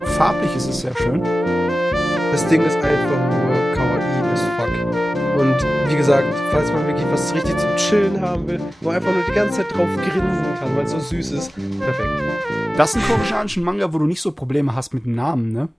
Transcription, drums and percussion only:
0.06 kick
0.19 snare
0.29 snare
0.42 snare
0.53 snare
0.67 snare
0.78 snare
0.90 snare
1.00 kick
1.24 snare
1.46 snare
1.68 snare
1.92 kick
2.15 snare
2.37 snare
2.61 snare
2.84 kick
3.07 snare
3.30 snare
3.53 snare
3.76 kick
4.00 snare
4.12 snare
4.22 snare
4.35 snare
4.46 snare
4.58 snare
4.68 kick
4.91 snare
5.14 snare
5.37 snare
5.60 kick
5.84 snare
6.08 snare
6.30 snare
6.52 kick
6.75 snare
6.99 snare
7.22 snare
7.44 kick
7.56 snare
7.67 snare
7.78 snare
7.89 snare
8.02 snare
8.24 snare
8.35 kick
8.47 snare
8.57 snare
8.70 snare
8.81 snare
9.05 snare
9.18 snare
9.27 kick
9.39 snare
9.50 snare
9.63 snare
9.73 snare
9.96 snare
10.09 snare
10.19 kick
10.32 snare
10.42 snare
10.54 snare
10.65 snare
10.89 snare
11.02 snare
11.11 kick
11.25 snare
11.34 snare
11.46 snare
11.58 snare
11.70 snare
11.80 snare
11.92 snare
12.03 kick
12.16 snare
12.28 snare
12.39 snare
12.50 snare
12.73 snare
12.86 snare
12.95 kick
13.08 snare
13.19 snare
13.30 snare

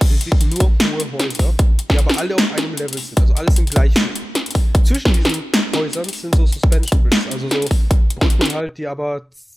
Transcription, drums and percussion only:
0.01 kick, closed hi-hat, crash
0.21 closed hi-hat
0.32 kick
0.41 closed hi-hat
0.52 closed hi-hat
0.56 closed hi-hat
0.60 kick, closed hi-hat
0.80 snare, closed hi-hat
1.00 closed hi-hat
1.20 snare, closed hi-hat
1.30 closed hi-hat
1.35 closed hi-hat
1.39 kick, open hi-hat
1.59 kick, closed hi-hat
1.79 closed hi-hat
1.90 kick, snare
1.99 closed hi-hat
2.09 snare, closed hi-hat
2.14 closed hi-hat
2.18 closed hi-hat
2.38 snare, closed hi-hat
2.58 snare, closed hi-hat
2.77 closed hi-hat
2.88 closed hi-hat
2.93 closed hi-hat
2.97 open hi-hat
3.17 kick, closed hi-hat
3.37 closed hi-hat
3.48 kick
3.56 closed hi-hat
3.67 closed hi-hat
3.72 closed hi-hat
3.76 kick, closed hi-hat
3.96 snare, closed hi-hat
4.16 closed hi-hat
4.35 snare, closed hi-hat
4.46 closed hi-hat
4.51 closed hi-hat
4.55 kick, open hi-hat
4.75 kick, closed hi-hat
4.94 closed hi-hat
5.05 kick, snare
5.14 closed hi-hat
5.25 snare, closed hi-hat
5.29 closed hi-hat
5.34 closed hi-hat
5.54 snare, closed hi-hat
5.73 snare, closed hi-hat
5.93 closed hi-hat
6.04 closed hi-hat
6.09 closed hi-hat
6.13 open hi-hat
6.33 kick, closed hi-hat
6.52 closed hi-hat
6.63 kick
6.72 closed hi-hat
6.83 closed hi-hat
6.88 closed hi-hat
6.92 kick, closed hi-hat
7.12 snare, closed hi-hat
7.31 closed hi-hat
7.51 snare, closed hi-hat
7.62 closed hi-hat
7.67 closed hi-hat
7.71 kick, open hi-hat
7.91 kick, closed hi-hat
8.10 closed hi-hat
8.21 kick, snare
8.30 closed hi-hat
8.41 snare, closed hi-hat
8.45 closed hi-hat
8.50 closed hi-hat

